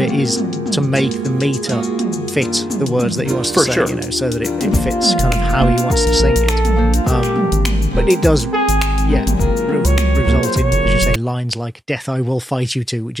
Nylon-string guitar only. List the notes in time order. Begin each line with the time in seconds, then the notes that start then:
0.05 G#3 A#3 F4
0.10 F#4
0.92 G#3 A#3 F4
0.97 F#4
1.67 G#3 A#3 F4
1.72 F#4
2.38 D#3 G3 D4
2.43 F4
3.25 D#3 G3 D4
3.30 F4
4.43 D#3 G3 D4 F4
4.71 A#3 D4 A4
4.76 C5
5.59 A#3 D4 A5
5.63 C5
6.76 A#3 D4 A4 C5
7.04 G#3 C4 G4
7.09 A#4
7.91 G#3 C4 G4
7.96 A#4
9.09 G#3 C4 G4 A#4
9.37 F#3 A#3 F4
9.42 G#4
10.25 F#3 A#3 F4
10.30 G#4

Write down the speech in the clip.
it is to make the meter fit the words that he wants to For say, sure. you know, so that it, it fits kind of how he wants to sing it. Um, but it does, yeah, rev- result in, as you say, lines like "Death I will fight you to," which